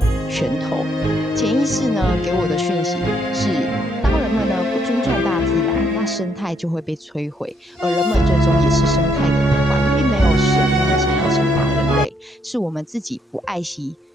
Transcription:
0.01 G#1 D#3 C4 G#4 C5 D#5, taiko, triangle
0.35 G#1 D#4
1.03 G#1 D#4 G#4
1.36 G#1 D#4
1.70 G#1 C4
2.02 G#1 F3 F4 G#4 F5, taiko
2.37 G#1 F4
3.03 G#1 G#3 C4 G#4
3.37 G#1 F4
3.70 G#1 A#3 C4
4.04 C2 A3 C4 G4 C5 E5, taiko
4.37 C2 E4
5.05 C2 G3 E4 G4
5.39 C2 A3 E4
5.73 C2 G#3 C4
6.08 reverse cymbal
7.80 F4 F5
8.14 C#2 G#3 C#4 E4 E5, taiko, sub drop
8.49 G#3 C#4
8.83 G#2 G#3 C#4
9.16 C#2 G#3 C#4 C#5
9.51 G#3 C#4, taiko mid
9.86 G#2 G#3 C#4
10.19 C#2 G#3 C#4 F#4 F#5, taiko
10.55 G#3 C#4
10.89 G#2 G#3 C#4
11.21 C#2 G#3 C#4 E4 E5
11.55 G#3 C#4, taiko mid
11.88 G#2 G#3 C#4 G#4 G#5

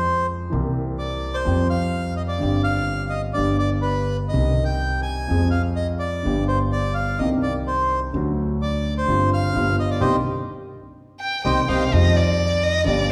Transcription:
Already playing: F2 F3 G#3 C4 G#4 C5
0.50 C2 C3 E3 A#3 C4
0.54 G4
0.99 D5
1.34 C5
1.45 F2 F3 G3 C4 G4
1.70 F5
2.17 D#5
2.28 D5
2.38 G1 G2 D3 G3 C4
2.42 G1 G4
2.64 F5
3.10 D#5
3.33 G1 G2 D3 G3 D5
3.37 G1 B3 G4
3.59 D5
3.82 B4
4.29 D#3 D#5
4.33 C2 C3 G3 C4 D#4
4.65 G5
5.02 G#5
5.28 F2 F3 G#3 C4 G#4
5.51 F5
5.76 D#5
5.99 D5
6.23 G1 G2 D3 G3 B3 G4
6.48 C5
6.72 D5
6.94 F5
7.19 C2 C3 D#3 G3 C4 D#5
7.23 G4
7.43 D5
7.67 C5
8.12 D2 D3 F#3 A3 F#4
8.62 D5
8.98 C5
9.06 G1 G2 D3 G3 C4
9.10 F4
9.33 F5
9.53 G1 G2 D3 G3 B3 F4
9.80 D#5
9.91 D5
10.01 C2 C3 D#3 G3 G4 C5 D#5
11.20 G5
11.44 C2 C3 D#3 G3 G4 C5 D#5 G5
11.68 C2 C3 D#3 G3 G4 C5 D#5 F5
11.91 F2 D#3 F3 G#3 C4 F4 D#5
12.17 D5
12.64 D#5
12.84 G1 G2 D3 G3 B3 D5
12.88 G4

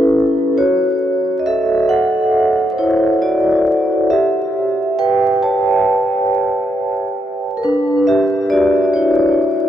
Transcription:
Already playing: C#4 E4 A4 B4
0.58 F#4 C#5
1.39 D#5
1.46 A4 E5
1.89 A4 F#5
2.72 C5
2.78 E4 C#5
3.22 F#4 D5
4.10 G4 E5
4.99 B4 G5
5.43 C#5 A5
7.57 A#4
7.63 D4 B4
8.07 G4 E5
8.50 F#4 D5
8.94 E4 C#5

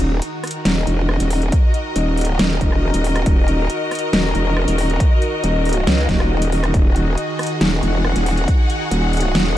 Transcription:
Already playing: D#1 D#3 D#4 F#4 A#4
0.00 closed hi-hat
0.22 closed hi-hat
0.44 cross-stick, closed hi-hat, open hi-hat
0.51 closed hi-hat
0.64 D#1 D#5, snare, closed hi-hat
0.87 E1, closed hi-hat
1.09 cross-stick
1.20 D#1, closed hi-hat
1.31 open hi-hat
1.42 closed hi-hat
1.52 kick, closed hi-hat
1.74 closed hi-hat
1.96 D#1, closed hi-hat
2.17 closed hi-hat, open hi-hat
2.25 closed hi-hat
2.39 D#1, snare, closed hi-hat
2.61 E1, kick, closed hi-hat
2.72 cross-stick
2.94 D#1, closed hi-hat
3.04 open hi-hat
3.16 cross-stick, closed hi-hat
3.26 D#1, kick, closed hi-hat
3.48 closed hi-hat
3.70 closed hi-hat
3.91 cross-stick, closed hi-hat, open hi-hat
3.99 closed hi-hat
4.13 D#1, snare, closed hi-hat
4.35 E1, closed hi-hat
4.57 cross-stick
4.68 D#1, closed hi-hat
4.78 open hi-hat
4.90 closed hi-hat
5.00 kick, closed hi-hat
5.22 closed hi-hat
5.44 D#1, closed hi-hat
5.65 closed hi-hat, open hi-hat
5.73 closed hi-hat
5.87 C#2, snare, closed hi-hat
6.09 D#1, kick, snare, closed hi-hat
6.20 cross-stick
6.42 closed hi-hat
6.52 open hi-hat
6.64 cross-stick, closed hi-hat
6.74 D#1 G#4, kick, closed hi-hat
6.96 closed hi-hat
7.18 closed hi-hat
7.39 cross-stick, closed hi-hat, open hi-hat
7.47 closed hi-hat
7.60 D#1 F#5, snare, closed hi-hat
7.83 E1, closed hi-hat
8.05 cross-stick
8.16 D#1, closed hi-hat
8.26 open hi-hat
8.38 closed hi-hat
8.48 kick, closed hi-hat
8.70 closed hi-hat
8.91 D#1, closed hi-hat
9.13 closed hi-hat, open hi-hat
9.20 closed hi-hat
9.35 D#1, snare, closed hi-hat

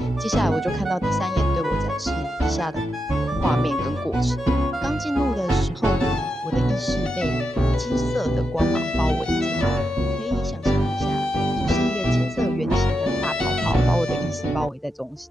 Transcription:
0.00 B1 B2 B3 D4 A4
0.17 D5
0.32 G#1 G#2 D3 G#3 B3 D4 G#4 E5
0.51 F#5
0.67 D1 D2 B3 D4 G#4 G#5
0.85 F#5
1.01 G#1 G#2 B3 D4 G#4 B4
1.20 C#5
1.36 C#2 C#3 F3 G#3 C#4 F4 G#4 C#5
1.64 B4
1.70 G#1 G#2 C#4 F4 G#4
1.89 C#5
2.05 C#2 C#3 C#4 F4 G#4 F5
2.24 F5
2.40 D2 D3 E3 A3 D4 E4 A4 F#5
2.59 G#5
2.75 A1 A2 D4 E4 A4 A5
2.93 G#5
3.09 D2 D3 D4 E4 A4 C#5
3.27 G#1 D5
3.32 G#1 A1
3.36 A1 A#1
3.40 A#1 B1 D4 F#4 B4
3.44 B1 B2 D3 F#3 B3 F#4 D5
3.70 C#5
3.78 F#1 F#2 D4 F#4 B4
3.96 D5
4.12 B1 B2 D4 F#4 B4 F#5
4.30 B4
4.38 C#5
4.46 C#2 C#3 F3 B3 C#4 F4 G#4 B4
4.73 F5
4.81 G#1 G#2 C#4 F4 B4
5.15 C#2 C#3 C#4 F4 G#4 B4
5.33 C#5
5.48 F#1 A2 C#3 F#3 F#4 G#4 A4 C#5 F#5
5.83 F#1 A2 C#3 F#3 F#4 G#4 A4 C#5 F#5
6.00 F#1 A2 C#3 F#3 F#4 G#4 A4 C#5 F#5 A5
6.18 G#5
6.52 B1 B2 D3 F#3 B3 F#4 B4
6.70 D5
6.87 F#1 F#2 D3 F#3 B3 F#4
7.06 F#5
7.21 B1 B2 D3 F#3 B3 F#4 E5
7.40 D5
7.56 B1 B2 D3 A3 B3 G4 C#5
7.73 B4
7.91 B1 B2 D3 A3 B3 G4
8.25 B1 B2 D3 A3 B3 G4
8.58 E2 E3 G3 B3 G4 D5
8.75 E5
8.93 B1 B2 E3 G3 B3 G4
9.09 G5
9.26 E2 E3 G3 B3 G4 F#5
9.43 E5
9.49 D#2
9.53 E2
9.58 F#1 F2 D5
9.62 F#2 C#3 F#3 A#3 F#4
9.77 C#5
9.96 C#2 C#3 F#3 A#3 F#4
10.30 F#1 F#2 C#3 F#3 A#3 F#4
10.64 G1 G2 D3 G3 B3 D4 G4 D5
10.81 G5
10.99 D2 D3 G3 B3 D4 G4
11.34 G1 G2 D3 G3 B3 D4 G4
11.56 C#2
11.60 D2
11.64 D#2 E5
11.69 E2 E3 G3 B3 E4 G4
12.03 B1 B2 E3 G3 B3 E4 G4
12.37 E2 E3 G3 B3 E4 G4
12.58 D#2
12.63 E2
12.68 F#1 F2 F#2 C#3 F#3 A#3 C#4 F#4 A#4
12.72 F#4
12.89 C#5
13.06 C#2 C#3 F#3 A#3 C#4 F#4 D5
13.23 E5
13.40 F#1 F#2 C#3 F#3 A#3 C#4 F#4 F#5
13.58 G#1 E5
13.62 G#1
13.66 A1 A#1
13.70 A#1 B1 B2 D3 F#3 B3
13.74 B1 D4 F#4 D5
14.09 F#1 F#2 D3 F#3 B3 D4 F#4
14.43 B1 B2 D3 F#3 B3 D4 F#4
14.60 B3

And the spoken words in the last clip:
接下来我就看到第三眼对我展示以下的画面跟过程。刚进入的时候呢，我的意识被金色的光芒包围着。你可以想象一下，它就是一个金色圆形的大泡泡，把我的意识包围在中